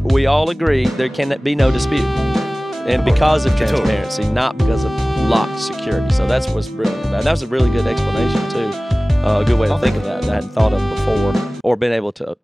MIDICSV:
0, 0, Header, 1, 5, 480
1, 0, Start_track
1, 0, Tempo, 750000
1, 1022, Time_signature, 4, 2, 24, 8
1, 7430, End_track
2, 0, Start_track
2, 0, Title_t, "Tenor saxophone"
2, 0, Program_c, 0, 66
2, 1028, Note_on_c, 0, 67, 127
2, 1745, Note_on_c, 0, 64, 102
2, 1755, Note_off_c, 0, 67, 0
2, 1989, Note_on_c, 0, 62, 114
2, 1998, Note_off_c, 0, 64, 0
2, 2472, Note_on_c, 0, 60, 97
2, 2482, Note_off_c, 0, 62, 0
2, 2828, Note_off_c, 0, 60, 0
2, 2949, Note_on_c, 0, 67, 127
2, 3670, Note_on_c, 0, 64, 101
2, 3680, Note_off_c, 0, 67, 0
2, 3906, Note_off_c, 0, 64, 0
2, 3909, Note_on_c, 0, 60, 107
2, 4192, Note_off_c, 0, 60, 0
2, 4388, Note_on_c, 0, 62, 98
2, 4720, Note_off_c, 0, 62, 0
2, 4863, Note_on_c, 0, 67, 123
2, 5588, Note_on_c, 0, 64, 99
2, 5597, Note_off_c, 0, 67, 0
2, 5821, Note_off_c, 0, 64, 0
2, 5825, Note_on_c, 0, 62, 107
2, 6278, Note_off_c, 0, 62, 0
2, 6309, Note_on_c, 0, 59, 88
2, 6350, Note_on_c, 0, 60, 76
2, 6360, Note_off_c, 0, 59, 0
2, 6394, Note_on_c, 0, 59, 99
2, 6404, Note_off_c, 0, 60, 0
2, 6664, Note_off_c, 0, 59, 0
2, 6785, Note_on_c, 0, 67, 107
2, 6823, Note_on_c, 0, 66, 93
2, 6833, Note_off_c, 0, 67, 0
2, 6875, Note_on_c, 0, 67, 118
2, 6885, Note_off_c, 0, 66, 0
2, 7331, Note_off_c, 0, 67, 0
2, 7430, End_track
3, 0, Start_track
3, 0, Title_t, "FM electric piano"
3, 0, Program_c, 1, 5
3, 0, Control_c, 1, 64, 127
3, 0, Note_on_c, 1, 50, 75
3, 0, Note_on_c, 1, 55, 67
3, 0, Note_on_c, 1, 59, 68
3, 0, Note_on_c, 1, 64, 82
3, 989, Note_off_c, 1, 50, 0
3, 992, Note_off_c, 1, 55, 0
3, 996, Note_off_c, 1, 59, 0
3, 998, Note_off_c, 1, 64, 0
3, 1019, Note_on_c, 1, 50, 79
3, 1021, Note_on_c, 1, 57, 75
3, 1026, Note_on_c, 1, 60, 75
3, 1027, Note_on_c, 1, 64, 88
3, 1029, Control_c, 1, 64, 0
3, 1145, Control_c, 1, 64, 127
3, 1352, Note_off_c, 1, 50, 0
3, 1353, Note_off_c, 1, 57, 0
3, 1355, Note_off_c, 1, 60, 0
3, 1356, Note_off_c, 1, 64, 0
3, 1375, Note_on_c, 1, 50, 75
3, 1379, Note_on_c, 1, 57, 68
3, 1384, Note_on_c, 1, 60, 68
3, 1391, Note_on_c, 1, 64, 86
3, 2909, Note_off_c, 1, 50, 0
3, 2912, Note_off_c, 1, 57, 0
3, 2914, Note_off_c, 1, 60, 0
3, 2918, Note_off_c, 1, 64, 0
3, 2942, Note_on_c, 1, 50, 79
3, 2944, Note_on_c, 1, 57, 74
3, 2948, Note_on_c, 1, 60, 73
3, 2952, Note_on_c, 1, 64, 91
3, 3274, Note_off_c, 1, 50, 0
3, 3275, Note_off_c, 1, 57, 0
3, 3276, Note_off_c, 1, 60, 0
3, 3279, Note_off_c, 1, 64, 0
3, 3294, Note_on_c, 1, 50, 76
3, 3300, Note_on_c, 1, 57, 71
3, 3308, Note_on_c, 1, 60, 71
3, 3315, Note_on_c, 1, 64, 81
3, 4829, Note_off_c, 1, 50, 0
3, 4832, Note_off_c, 1, 57, 0
3, 4836, Note_off_c, 1, 60, 0
3, 4840, Note_off_c, 1, 64, 0
3, 4855, Note_on_c, 1, 50, 80
3, 4858, Note_on_c, 1, 55, 76
3, 4863, Note_on_c, 1, 59, 75
3, 4865, Note_on_c, 1, 64, 94
3, 4871, Control_c, 1, 64, 0
3, 4999, Control_c, 1, 64, 127
3, 5190, Note_off_c, 1, 50, 0
3, 5192, Note_off_c, 1, 55, 0
3, 5194, Note_off_c, 1, 59, 0
3, 5195, Note_off_c, 1, 64, 0
3, 5214, Note_on_c, 1, 50, 77
3, 5218, Note_on_c, 1, 55, 68
3, 5226, Note_on_c, 1, 59, 69
3, 5233, Note_on_c, 1, 64, 85
3, 6749, Note_off_c, 1, 50, 0
3, 6751, Note_off_c, 1, 55, 0
3, 6755, Note_off_c, 1, 59, 0
3, 6759, Note_off_c, 1, 64, 0
3, 6775, Note_on_c, 1, 50, 78
3, 6781, Note_on_c, 1, 55, 73
3, 6781, Note_on_c, 1, 59, 70
3, 6786, Note_on_c, 1, 64, 85
3, 7110, Note_off_c, 1, 50, 0
3, 7113, Note_off_c, 1, 55, 0
3, 7113, Note_off_c, 1, 59, 0
3, 7115, Note_off_c, 1, 64, 0
3, 7135, Note_on_c, 1, 50, 72
3, 7140, Note_on_c, 1, 55, 67
3, 7145, Note_on_c, 1, 59, 70
3, 7152, Note_on_c, 1, 64, 80
3, 7430, Note_off_c, 1, 50, 0
3, 7430, Note_off_c, 1, 55, 0
3, 7430, Note_off_c, 1, 59, 0
3, 7430, Note_off_c, 1, 64, 0
3, 7430, End_track
4, 0, Start_track
4, 0, Title_t, "Fingered electric bass"
4, 0, Program_c, 2, 33
4, 0, Note_on_c, 2, 31, 94
4, 247, Note_off_c, 2, 31, 0
4, 425, Note_on_c, 2, 31, 104
4, 543, Note_off_c, 2, 31, 0
4, 1023, Note_on_c, 2, 36, 95
4, 1192, Note_off_c, 2, 36, 0
4, 1263, Note_on_c, 2, 36, 95
4, 1347, Note_off_c, 2, 36, 0
4, 1386, Note_on_c, 2, 36, 90
4, 1468, Note_off_c, 2, 36, 0
4, 1862, Note_on_c, 2, 36, 94
4, 2405, Note_off_c, 2, 36, 0
4, 2465, Note_on_c, 2, 36, 99
4, 2548, Note_off_c, 2, 36, 0
4, 2707, Note_on_c, 2, 31, 95
4, 2789, Note_off_c, 2, 31, 0
4, 2942, Note_on_c, 2, 36, 99
4, 3111, Note_off_c, 2, 36, 0
4, 3185, Note_on_c, 2, 36, 103
4, 3268, Note_off_c, 2, 36, 0
4, 3305, Note_on_c, 2, 36, 92
4, 3388, Note_off_c, 2, 36, 0
4, 3786, Note_on_c, 2, 36, 97
4, 4087, Note_off_c, 2, 36, 0
4, 4143, Note_on_c, 2, 33, 108
4, 4227, Note_off_c, 2, 33, 0
4, 4505, Note_on_c, 2, 36, 91
4, 4588, Note_off_c, 2, 36, 0
4, 4626, Note_on_c, 2, 31, 88
4, 4709, Note_off_c, 2, 31, 0
4, 4861, Note_on_c, 2, 31, 100
4, 5030, Note_off_c, 2, 31, 0
4, 5106, Note_on_c, 2, 31, 104
4, 5189, Note_off_c, 2, 31, 0
4, 5227, Note_on_c, 2, 31, 90
4, 5309, Note_off_c, 2, 31, 0
4, 5703, Note_on_c, 2, 31, 95
4, 6245, Note_off_c, 2, 31, 0
4, 6305, Note_on_c, 2, 31, 100
4, 6388, Note_off_c, 2, 31, 0
4, 6545, Note_on_c, 2, 38, 102
4, 6628, Note_off_c, 2, 38, 0
4, 6782, Note_on_c, 2, 31, 94
4, 6951, Note_off_c, 2, 31, 0
4, 7025, Note_on_c, 2, 31, 101
4, 7108, Note_off_c, 2, 31, 0
4, 7144, Note_on_c, 2, 31, 86
4, 7228, Note_off_c, 2, 31, 0
4, 7430, End_track
5, 0, Start_track
5, 0, Title_t, "Drums"
5, 62, Note_on_c, 9, 36, 113
5, 64, Note_on_c, 9, 42, 94
5, 126, Note_off_c, 9, 36, 0
5, 128, Note_off_c, 9, 42, 0
5, 297, Note_on_c, 9, 42, 75
5, 361, Note_off_c, 9, 42, 0
5, 542, Note_on_c, 9, 42, 92
5, 543, Note_on_c, 9, 38, 107
5, 606, Note_off_c, 9, 42, 0
5, 607, Note_off_c, 9, 38, 0
5, 782, Note_on_c, 9, 42, 72
5, 846, Note_off_c, 9, 42, 0
5, 1018, Note_on_c, 9, 42, 77
5, 1022, Note_on_c, 9, 36, 121
5, 1025, Note_on_c, 9, 49, 106
5, 1082, Note_off_c, 9, 42, 0
5, 1086, Note_off_c, 9, 36, 0
5, 1089, Note_off_c, 9, 49, 0
5, 1141, Note_on_c, 9, 42, 62
5, 1205, Note_off_c, 9, 42, 0
5, 1260, Note_on_c, 9, 42, 101
5, 1324, Note_off_c, 9, 42, 0
5, 1385, Note_on_c, 9, 42, 60
5, 1449, Note_off_c, 9, 42, 0
5, 1498, Note_on_c, 9, 42, 85
5, 1506, Note_on_c, 9, 38, 127
5, 1562, Note_off_c, 9, 42, 0
5, 1570, Note_off_c, 9, 38, 0
5, 1627, Note_on_c, 9, 42, 60
5, 1691, Note_off_c, 9, 42, 0
5, 1743, Note_on_c, 9, 42, 108
5, 1807, Note_off_c, 9, 42, 0
5, 1860, Note_on_c, 9, 42, 60
5, 1863, Note_on_c, 9, 36, 60
5, 1924, Note_off_c, 9, 42, 0
5, 1927, Note_off_c, 9, 36, 0
5, 1980, Note_on_c, 9, 42, 77
5, 1982, Note_on_c, 9, 36, 121
5, 2044, Note_off_c, 9, 42, 0
5, 2046, Note_off_c, 9, 36, 0
5, 2100, Note_on_c, 9, 42, 55
5, 2164, Note_off_c, 9, 42, 0
5, 2217, Note_on_c, 9, 38, 55
5, 2222, Note_on_c, 9, 36, 104
5, 2224, Note_on_c, 9, 42, 92
5, 2281, Note_off_c, 9, 38, 0
5, 2286, Note_off_c, 9, 36, 0
5, 2288, Note_off_c, 9, 42, 0
5, 2340, Note_on_c, 9, 42, 60
5, 2404, Note_off_c, 9, 42, 0
5, 2463, Note_on_c, 9, 38, 121
5, 2464, Note_on_c, 9, 42, 88
5, 2527, Note_off_c, 9, 38, 0
5, 2528, Note_off_c, 9, 42, 0
5, 2585, Note_on_c, 9, 42, 57
5, 2649, Note_off_c, 9, 42, 0
5, 2701, Note_on_c, 9, 42, 99
5, 2765, Note_off_c, 9, 42, 0
5, 2821, Note_on_c, 9, 42, 52
5, 2885, Note_off_c, 9, 42, 0
5, 2939, Note_on_c, 9, 42, 74
5, 2943, Note_on_c, 9, 36, 127
5, 3003, Note_off_c, 9, 42, 0
5, 3007, Note_off_c, 9, 36, 0
5, 3062, Note_on_c, 9, 42, 58
5, 3126, Note_off_c, 9, 42, 0
5, 3187, Note_on_c, 9, 42, 109
5, 3251, Note_off_c, 9, 42, 0
5, 3308, Note_on_c, 9, 42, 60
5, 3372, Note_off_c, 9, 42, 0
5, 3421, Note_on_c, 9, 38, 127
5, 3430, Note_on_c, 9, 42, 83
5, 3485, Note_off_c, 9, 38, 0
5, 3494, Note_off_c, 9, 42, 0
5, 3544, Note_on_c, 9, 42, 52
5, 3608, Note_off_c, 9, 42, 0
5, 3664, Note_on_c, 9, 42, 98
5, 3728, Note_off_c, 9, 42, 0
5, 3784, Note_on_c, 9, 42, 60
5, 3848, Note_off_c, 9, 42, 0
5, 3902, Note_on_c, 9, 36, 127
5, 3906, Note_on_c, 9, 42, 81
5, 3966, Note_off_c, 9, 36, 0
5, 3970, Note_off_c, 9, 42, 0
5, 4022, Note_on_c, 9, 42, 61
5, 4086, Note_off_c, 9, 42, 0
5, 4139, Note_on_c, 9, 42, 95
5, 4203, Note_off_c, 9, 42, 0
5, 4263, Note_on_c, 9, 42, 58
5, 4327, Note_off_c, 9, 42, 0
5, 4380, Note_on_c, 9, 42, 74
5, 4381, Note_on_c, 9, 38, 127
5, 4444, Note_off_c, 9, 42, 0
5, 4445, Note_off_c, 9, 38, 0
5, 4500, Note_on_c, 9, 42, 52
5, 4564, Note_off_c, 9, 42, 0
5, 4614, Note_on_c, 9, 42, 110
5, 4678, Note_off_c, 9, 42, 0
5, 4742, Note_on_c, 9, 42, 59
5, 4806, Note_off_c, 9, 42, 0
5, 4861, Note_on_c, 9, 36, 126
5, 4865, Note_on_c, 9, 42, 81
5, 4925, Note_off_c, 9, 36, 0
5, 4929, Note_off_c, 9, 42, 0
5, 4981, Note_on_c, 9, 42, 58
5, 5045, Note_off_c, 9, 42, 0
5, 5101, Note_on_c, 9, 42, 102
5, 5165, Note_off_c, 9, 42, 0
5, 5225, Note_on_c, 9, 42, 62
5, 5289, Note_off_c, 9, 42, 0
5, 5339, Note_on_c, 9, 42, 82
5, 5344, Note_on_c, 9, 38, 127
5, 5403, Note_off_c, 9, 42, 0
5, 5408, Note_off_c, 9, 38, 0
5, 5462, Note_on_c, 9, 42, 53
5, 5526, Note_off_c, 9, 42, 0
5, 5579, Note_on_c, 9, 42, 89
5, 5643, Note_off_c, 9, 42, 0
5, 5698, Note_on_c, 9, 42, 54
5, 5702, Note_on_c, 9, 36, 63
5, 5762, Note_off_c, 9, 42, 0
5, 5766, Note_off_c, 9, 36, 0
5, 5821, Note_on_c, 9, 36, 127
5, 5821, Note_on_c, 9, 42, 87
5, 5885, Note_off_c, 9, 36, 0
5, 5885, Note_off_c, 9, 42, 0
5, 5942, Note_on_c, 9, 42, 52
5, 6006, Note_off_c, 9, 42, 0
5, 6058, Note_on_c, 9, 38, 64
5, 6061, Note_on_c, 9, 42, 92
5, 6062, Note_on_c, 9, 36, 117
5, 6122, Note_off_c, 9, 38, 0
5, 6125, Note_off_c, 9, 42, 0
5, 6126, Note_off_c, 9, 36, 0
5, 6180, Note_on_c, 9, 42, 59
5, 6244, Note_off_c, 9, 42, 0
5, 6301, Note_on_c, 9, 42, 81
5, 6305, Note_on_c, 9, 38, 127
5, 6365, Note_off_c, 9, 42, 0
5, 6369, Note_off_c, 9, 38, 0
5, 6422, Note_on_c, 9, 42, 60
5, 6486, Note_off_c, 9, 42, 0
5, 6540, Note_on_c, 9, 42, 109
5, 6604, Note_off_c, 9, 42, 0
5, 6661, Note_on_c, 9, 42, 60
5, 6725, Note_off_c, 9, 42, 0
5, 6781, Note_on_c, 9, 36, 127
5, 6783, Note_on_c, 9, 42, 76
5, 6845, Note_off_c, 9, 36, 0
5, 6847, Note_off_c, 9, 42, 0
5, 6902, Note_on_c, 9, 42, 54
5, 6966, Note_off_c, 9, 42, 0
5, 7017, Note_on_c, 9, 42, 100
5, 7081, Note_off_c, 9, 42, 0
5, 7143, Note_on_c, 9, 42, 57
5, 7207, Note_off_c, 9, 42, 0
5, 7260, Note_on_c, 9, 42, 74
5, 7262, Note_on_c, 9, 38, 127
5, 7324, Note_off_c, 9, 42, 0
5, 7326, Note_off_c, 9, 38, 0
5, 7385, Note_on_c, 9, 42, 53
5, 7430, Note_off_c, 9, 42, 0
5, 7430, End_track
0, 0, End_of_file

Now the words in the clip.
We all agree there can be no dispute. And because of Yeah, totally. transparency, not because of locked security. So that's what's brilliant about it. And that was a really good explanation, too. Uh, a good way to Oh, think of that that I hadn't thought of before or been able to